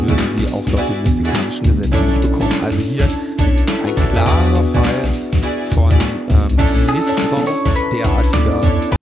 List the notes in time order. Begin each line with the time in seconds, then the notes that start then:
Already playing: B3 D4 F#4 G#4
0.08 D2 E4 F#4 G#4 D5, kick, closed hi-hat
0.18 snare, clap, closed hi-hat
0.38 B1, snare
0.48 open hi-hat
0.67 E2, kick, snare, closed hi-hat
0.76 E4 F#4 G#4 D5, closed hi-hat
1.06 E2, kick, closed hi-hat
1.24 E4 F#4 G#4 D5, closed hi-hat
1.35 snare, clap, closed hi-hat
1.64 D2, kick, closed hi-hat
1.83 C2, closed hi-hat
1.92 B1 C#4 D4 E4 A4 C#5, kick, closed hi-hat
2.22 closed hi-hat
2.41 A1 D4 E4 A4 C#5, closed hi-hat
2.51 snare, clap, closed hi-hat
2.70 F#1, snare
2.80 open hi-hat
2.99 B1 D4 E4 A4 C#5, kick, snare, closed hi-hat
3.10 closed hi-hat
3.38 B1 D4 E4 A4 C#5, kick, closed hi-hat
3.58 closed hi-hat
3.68 E4 A4, snare, clap, closed hi-hat
3.87 F#4 B4
3.96 A1 D4 E4 A4 C#5 D5, kick, closed hi-hat
4.16 F2 B4 E5, closed hi-hat
4.25 E2 B3 D4 E4 F#4 G#4 D5, kick, closed hi-hat
4.55 closed hi-hat
4.74 D2 E4 F#4 G#4 D5, kick, closed hi-hat
4.84 snare, clap, closed hi-hat
5.03 B1, snare
5.13 open hi-hat
5.33 E2, kick, snare, closed hi-hat
5.42 E4 F#4 G#4 D5, closed hi-hat
5.72 E2, kick, closed hi-hat
5.90 E4 F#4 G#4 D5, kick, closed hi-hat
6.01 snare, clap, closed hi-hat
6.30 D2, kick, open hi-hat
6.49 C2, closed hi-hat
6.58 B1 C#4 D4 E4 A4 C#5, kick, closed hi-hat, crash
6.88 A4, closed hi-hat
7.07 B2 D4 E4 A4 C#5, closed hi-hat
7.17 B2, snare, clap, closed hi-hat
7.36 B2, snare
7.46 C#5, open hi-hat
7.65 B1 D4 E4 A4 C#5, kick, snare, closed hi-hat
7.75 B4, closed hi-hat
8.04 B1 D4 E4 A4 C#5, kick, closed hi-hat
8.23 closed hi-hat
8.33 D2 B3 D4 E4 A4 D5, snare, clap, closed hi-hat
8.62 F2 D4 E4 A4 C#5, kick, closed hi-hat
8.82 closed hi-hat
8.91 E2 B3 D4 E4 F#4 G#4 B4 D5, kick, closed hi-hat